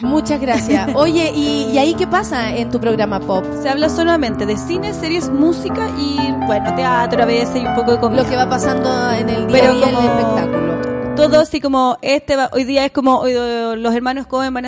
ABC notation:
X:1
M:4/4
L:1/16
Q:1/4=63
K:Bm
V:1 name="Upright piano"
z16 | z8 z2 a g =f e d2 | f4 d4 B2 c2 d4 |]
V:2 name="Upright piano" clef=bass
D,,2 A,,2 D,2 A,2 D,,2 B,,2 D,2 D2 | E,,2 =C,2 E,2 =C2 =F,,2 C,2 =F,2 C2 | D,, A,, D, F, A, F, A,, F, D,, B,, D, B, D B, B,, B, |]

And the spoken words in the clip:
Muchas gracias. Oye, ¿y, y ahí qué pasa en tu programa pop? Se habla solamente de cine, series, música y, bueno, teatro a veces y un poco de comida. Lo que va pasando en el día Pero a día como- el espectáculo. todo así como este va- hoy día es como hoy, los hermanos Cohen van a